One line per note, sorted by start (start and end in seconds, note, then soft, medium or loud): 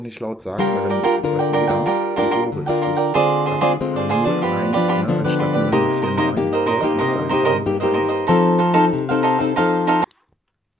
0.58 1.20 G3 medium
0.58 1.02 D4 medium
0.58 0.88 F4 medium
0.58 1.02 F4 medium
0.58 1.02 A#4 medium
0.58 0.89 A#4 medium
0.58 0.89 D5 medium
0.58 0.90 G5 medium
0.89 1.02 F4 soft
0.89 1.03 A#4 soft
0.89 1.03 D5 soft
0.89 1.03 G5 soft
1.03 1.17 D4 soft
1.03 1.14 F4 medium
1.03 1.17 F4 medium
1.03 1.15 A#4 medium
1.03 1.18 A#4 soft
1.03 1.15 D5 medium
1.03 1.15 G5 medium
1.23 1.84 D3 medium
1.23 1.66 D4 soft
1.23 1.67 F4 soft
1.23 1.67 A#4 medium
1.39 1.52 A#4 soft
1.39 1.52 D5 soft
1.39 1.53 G5 soft
1.53 1.69 F4 medium
1.53 1.68 A#4 medium
1.53 1.67 D5 medium
1.53 1.66 G5 medium
1.67 2.13 D4 soft
1.67 2.14 F4 medium
1.67 1.85 A#4 soft
1.67 2.14 A#4 medium
1.67 1.85 D5 soft
1.67 1.84 G5 soft
1.86 2.48 G3 medium
1.86 2.15 F4 medium
1.86 2.16 A#4 medium
1.86 2.16 D5 medium
1.86 2.17 G5 medium
2.16 2.49 D4 medium
2.16 2.30 F4 medium
2.16 2.49 F4 medium
2.16 2.30 A#4 medium
2.16 2.49 A#4 soft
2.16 2.30 D5 medium
2.16 2.31 G5 medium
2.31 2.42 F4 medium
2.31 2.42 A#4 medium
2.31 2.43 D5 medium
2.31 2.43 G5 medium
2.52 3.13 D3 medium
2.66 3.11 D4 soft
2.66 3.11 F4 soft
2.66 2.81 A#4 soft
2.66 3.12 A#4 soft
2.66 2.82 D5 soft
2.66 2.82 G5 soft
2.82 2.97 F4 soft
2.82 2.96 A#4 soft
2.82 2.96 D5 soft
2.82 2.95 G5 soft
2.96 3.13 A#4 soft
2.96 3.13 D5 soft
2.96 3.13 G5 soft
3.14 3.77 D3 medium
3.14 3.59 G#3 medium
3.14 3.59 C4 medium
3.14 3.45 F4 medium
3.14 3.59 F4 soft
3.14 3.45 G#4 medium
3.14 3.46 C5 medium
3.14 3.46 D5 medium
3.46 3.60 F4 soft
3.46 3.60 G#4 soft
3.46 3.60 C5 soft
3.46 3.60 D5 soft
3.61 3.74 G#3 medium
3.61 3.74 C4 medium
3.61 3.71 F4 medium
3.61 3.74 F4 soft
3.61 3.71 G#4 medium
3.61 3.71 C5 medium
3.61 3.72 D5 medium
3.81 4.41 D3 medium
3.81 4.10 G#3 soft
3.81 4.10 C4 medium
3.81 4.11 F4 medium
3.96 4.09 G#4 soft
3.96 4.09 C5 soft
3.96 4.10 D5 soft
4.09 4.25 F4 medium
4.09 4.25 G#4 medium
4.09 4.24 C5 medium
4.09 4.23 D5 medium
4.24 4.70 F3 soft
4.24 4.70 B3 medium
4.24 4.70 D4 medium
4.24 4.42 G#4 soft
4.24 4.41 C5 soft
4.24 4.41 D5 soft
4.42 5.05 G2 medium
4.42 4.72 F4 medium
4.42 4.72 G4 medium
4.42 4.73 B4 medium
4.42 4.73 D5 medium
4.73 5.03 F3 medium
4.73 5.03 B3 medium
4.73 4.87 F4 medium
4.73 4.88 G4 medium
4.73 4.88 B4 medium
4.73 4.88 D5 medium
4.77 5.03 D4 medium
4.89 4.99 F4 medium
4.89 5.00 G4 medium
4.89 5.00 B4 medium
4.89 5.00 D5 medium
5.08 5.69 D3 medium
5.08 5.19 F3 soft
5.08 5.19 B3 soft
5.08 5.20 D4 medium
5.24 5.68 F3 soft
5.24 5.68 B3 soft
5.24 5.68 D4 medium
5.24 5.39 G4 soft
5.24 5.39 B4 soft
5.24 5.39 D5 soft
5.39 5.54 F4 soft
5.39 5.54 G4 soft
5.39 5.53 B4 soft
5.39 5.52 D5 soft
5.53 5.70 G4 soft
5.53 5.70 B4 soft
5.53 5.69 D5 soft
5.72 6.33 C3 medium
5.72 6.02 A#3 medium
5.72 6.01 D#4 medium
5.72 6.03 D#4 medium
5.72 6.03 G4 medium
5.72 6.01 A#4 medium
5.72 6.02 C5 medium
5.72 6.03 D#5 medium
6.02 6.16 D#4 medium
6.02 6.16 A#4 soft
6.02 6.17 C5 soft
6.02 6.17 D#5 soft
6.17 6.30 A#3 medium
6.17 6.28 D#4 medium
6.17 6.30 D#4 medium
6.17 6.31 G4 medium
6.17 6.28 A#4 medium
6.17 6.28 C5 medium
6.17 6.28 D#5 medium
6.37 6.97 G2 medium
6.37 6.66 A#3 medium
6.37 6.67 D#4 soft
6.37 6.67 G4 soft
6.53 6.65 A#4 soft
6.53 6.66 C5 soft
6.53 6.66 D#5 soft
6.66 6.82 D#4 medium
6.66 6.81 A#4 medium
6.66 6.81 C5 medium
6.66 6.80 D#5 medium
6.81 7.27 A#3 medium
6.81 7.27 D#4 medium
6.81 7.27 G4 medium
6.81 6.98 A#4 soft
6.81 6.98 C5 soft
6.81 6.97 D#5 soft
6.99 7.62 C3 medium
6.99 7.28 D#4 medium
6.99 7.29 A#4 medium
6.99 7.29 C5 medium
6.99 7.30 D#5 medium
7.29 7.51 A#3 medium
7.29 7.44 D#4 medium
7.29 7.51 D#4 medium
7.29 7.52 G4 medium
7.29 7.44 A#4 medium
7.29 7.44 C5 medium
7.29 7.45 D#5 medium
7.45 7.56 D#4 medium
7.45 7.56 A#4 medium
7.45 7.56 C5 medium
7.45 7.56 D#5 medium
7.66 8.26 G2 medium
7.66 7.76 A#3 soft
7.66 7.76 D#4 soft
7.66 7.76 G4 soft
7.80 8.25 A#3 soft
7.80 8.25 D#4 soft
7.80 8.25 G4 medium
7.80 7.93 A#4 soft
7.80 7.93 C5 soft
7.80 7.93 D#5 soft
7.94 8.10 D#4 soft
7.94 8.09 A#4 soft
7.94 8.08 C5 soft
7.94 8.07 D#5 soft
8.09 8.26 A#4 soft
8.09 8.26 C5 soft
8.09 8.25 D#5 soft
8.27 8.90 F3 medium
8.27 8.59 C4 medium
8.27 8.57 D#4 medium
8.27 8.59 D#4 soft
8.27 8.58 A4 medium
8.27 8.59 A4 medium
8.27 8.58 C5 medium
8.27 8.59 F5 medium
8.58 8.72 D#4 soft
8.58 8.73 A4 soft
8.58 8.73 C5 medium
8.58 8.73 F5 medium
8.74 9.03 C4 medium
8.74 8.84 D#4 medium
8.74 9.03 D#4 medium
8.74 8.84 A4 medium
8.74 9.03 A4 medium
8.74 8.84 C5 medium
8.74 8.84 F5 medium
8.93 9.54 C3 medium
9.09 9.37 C4 medium
9.09 9.37 D#4 medium
9.09 9.22 A4 soft
9.09 9.37 A4 medium
9.09 9.23 C5 soft
9.09 9.23 F5 soft
9.23 9.38 D#4 medium
9.23 9.39 A4 medium
9.23 9.38 C5 medium
9.23 9.37 F5 medium
9.39 9.51 C4 soft
9.39 9.52 D#4 soft
9.39 9.55 A4 soft
9.39 9.52 A4 medium
9.39 9.55 C5 soft
9.39 9.54 F5 soft
9.56 10.04 F3 medium
9.56 10.00 C4 soft
9.56 9.86 D#4 medium
9.56 10.01 D#4 soft
9.56 9.86 A4 medium
9.56 10.01 A4 medium
9.56 9.87 C5 medium
9.56 9.88 F5 medium
9.87 10.01 D#4 medium
9.87 10.01 A4 medium
9.87 10.02 C5 medium
9.87 10.02 F5 medium